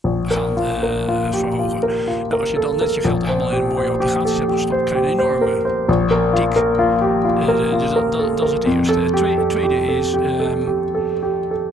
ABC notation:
X:1
M:3/4
L:1/16
Q:1/4=62
K:Fmix
V:1 name="Grand piano"
B,,, B F B F G F B F B A B | B,,, c G c G A G c G c B c | B,,, B F B F G F B F B A B | F,, A G A G A G A G A G A |]